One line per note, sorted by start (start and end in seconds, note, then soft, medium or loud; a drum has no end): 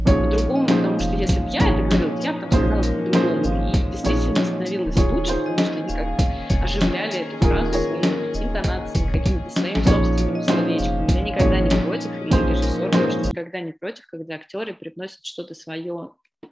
0.05 0.48 A#1 loud
0.05 0.63 A#2 medium
0.05 0.63 F3 medium
0.05 4.93 G#3 medium
0.05 4.93 A#3 medium
0.05 0.63 C#4 medium
0.05 4.93 C#4 medium
0.05 0.64 D#4 medium
0.05 0.64 G#4 medium
0.05 0.53 C#5 loud
0.05 0.64 C#5 loud
0.05 kick loud
0.05 closed hi-hat loud
0.38 closed hi-hat medium
0.38 shaker medium
0.56 0.96 D#5 medium
0.68 1.53 A#2 medium
0.68 1.53 F3 medium
0.68 1.53 C#4 medium
0.68 1.53 D#4 medium
0.68 1.54 G#4 medium
0.68 1.54 C5 loud
0.68 snare loud
0.68 closed hi-hat medium
0.99 1.24 F1 medium
0.99 1.56 F5 medium
0.99 shaker soft
1.29 kick loud
1.29 closed hi-hat loud
1.49 1.54 G#1 soft
1.59 2.01 G#1 medium
1.59 2.44 A#2 medium
1.59 2.44 F3 medium
1.59 2.45 C#4 medium
1.59 2.45 D#4 medium
1.59 2.45 G#4 medium
1.59 2.48 C#5 medium
1.59 2.45 C#5 medium
1.59 kick medium
1.59 closed hi-hat medium
1.59 shaker medium
1.91 snare loud
1.91 closed hi-hat medium
2.21 shaker medium
2.51 2.93 A#1 medium
2.51 3.08 A#2 medium
2.51 3.08 F3 medium
2.51 3.08 C#4 medium
2.51 3.09 D#4 medium
2.51 3.09 G#4 medium
2.51 3.09 C5 loud
2.51 kick loud
2.51 closed hi-hat medium
2.83 3.10 A#4 medium
2.83 closed hi-hat medium
2.83 shaker medium
3.12 3.97 A#2 medium
3.12 3.98 F3 medium
3.12 3.98 C#4 medium
3.12 3.98 D#4 medium
3.12 3.99 G#4 medium
3.12 3.41 A#4 medium
3.12 3.99 C5 loud
3.12 snare loud
3.12 closed hi-hat medium
3.44 3.69 G#1 loud
3.44 4.02 F5 medium
3.44 shaker medium
3.74 kick loud
3.74 closed hi-hat medium
3.94 3.98 A#1 soft
4.03 4.30 A#1 loud
4.03 4.89 A#2 medium
4.03 4.89 F3 medium
4.03 4.89 C#4 medium
4.03 4.90 D#4 medium
4.03 4.90 G#4 medium
4.03 4.33 C#5 medium
4.03 4.90 C#5 medium
4.03 snare soft
4.03 closed hi-hat medium
4.03 shaker medium
4.35 snare loud
4.35 closed hi-hat medium
4.66 shaker medium
4.86 4.95 D1 medium
4.94 5.37 D#1 loud
4.94 9.81 D#3 medium
4.94 5.24 D#3 medium
4.94 9.82 A#3 medium
4.94 9.82 C#4 medium
4.94 5.25 D#4 medium
4.94 5.25 F4 medium
4.94 9.82 G#4 medium
4.94 5.25 G#4 medium
4.94 5.44 C#5 loud
4.94 5.26 C#5 medium
4.94 kick loud
4.94 closed hi-hat medium
5.27 6.40 D#3 medium
5.27 6.40 D#4 medium
5.27 6.41 F4 medium
5.27 6.41 G#4 medium
5.27 6.41 C5 medium
5.27 closed hi-hat medium
5.27 shaker medium
5.46 5.86 D#5 medium
5.58 snare loud
5.58 closed hi-hat medium
5.88 6.14 D#1 medium
5.88 6.46 F5 medium
5.88 shaker medium
6.19 kick loud
6.19 closed hi-hat loud
6.39 6.43 F1 soft
6.50 6.91 F1 loud
6.50 7.38 C#5 medium
6.50 kick medium
6.50 closed hi-hat medium
6.50 shaker medium
6.81 snare loud
6.81 closed hi-hat medium
7.11 shaker medium
7.41 7.82 D#1 loud
7.41 7.70 D#3 medium
7.41 7.70 D#4 medium
7.41 7.70 F4 medium
7.41 7.71 G#4 medium
7.41 7.71 A#4 loud
7.41 kick loud
7.41 closed hi-hat medium
7.72 8.85 D#3 medium
7.72 8.85 D#4 medium
7.72 8.86 F4 medium
7.72 8.86 G#4 medium
7.72 8.00 A#4 medium
7.72 8.86 C#5 medium
7.72 closed hi-hat medium
7.72 shaker medium
8.03 8.31 A#4 medium
8.03 snare loud
8.03 closed hi-hat medium
8.34 8.59 D#1 loud
8.34 8.92 D#5 medium
8.34 shaker medium
8.64 kick medium
8.64 closed hi-hat loud
8.84 8.88 F1 soft
8.95 9.20 F1 medium
8.95 9.23 C#5 medium
8.95 kick medium
8.95 closed hi-hat medium
8.95 shaker medium
9.14 kick medium
9.26 kick medium
9.26 closed hi-hat medium
9.56 snare loud
9.56 shaker medium
9.75 9.85 A1 medium
9.75 snare medium
9.85 10.27 A#1 loud
9.85 10.42 A#2 medium
9.85 10.43 F3 medium
9.85 13.31 G#3 medium
9.85 13.31 A#3 medium
9.85 10.43 C#4 medium
9.85 13.31 C#4 medium
9.85 10.43 D#4 medium
9.85 10.43 G#4 medium
9.85 10.33 C#5 loud
9.85 10.44 C#5 loud
9.85 kick loud
9.85 closed hi-hat loud
10.18 closed hi-hat medium
10.18 shaker medium
10.35 10.76 D#5 medium
10.47 11.32 A#2 medium
10.47 11.32 F3 medium
10.47 11.33 C#4 medium
10.47 11.33 D#4 medium
10.47 11.33 G#4 medium
10.47 11.34 C5 loud
10.47 snare loud
10.47 closed hi-hat medium
10.78 11.04 F1 medium
10.78 11.36 F5 medium
10.78 shaker medium
11.09 kick loud
11.09 closed hi-hat loud
11.29 11.33 G#1 medium
11.38 11.80 G#1 loud
11.38 12.24 A#2 medium
11.38 12.24 F3 medium
11.38 12.24 C#4 medium
11.38 12.24 D#4 medium
11.38 12.25 G#4 medium
11.38 12.28 C#5 medium
11.38 12.25 C#5 medium
11.38 kick medium
11.38 closed hi-hat medium
11.38 shaker medium
11.70 snare loud
11.70 closed hi-hat medium
12.01 shaker medium
12.30 12.72 A#1 loud
12.30 12.87 A#2 medium
12.30 12.88 F3 medium
12.30 12.88 C#4 medium
12.30 12.88 D#4 medium
12.30 12.88 G#4 medium
12.30 12.89 C5 loud
12.30 kick loud
12.30 closed hi-hat loud
12.62 12.90 A#4 medium
12.62 closed hi-hat medium
12.62 shaker medium
12.92 13.31 A#2 medium
12.92 13.31 F3 medium
12.92 13.31 C#4 medium
12.92 13.31 D#4 medium
12.92 13.31 G#4 medium
12.92 13.21 A#4 medium
12.92 13.31 C5 loud
12.92 snare loud
12.92 closed hi-hat medium
13.23 13.31 G#1 loud
13.23 13.31 F5 medium
13.23 shaker medium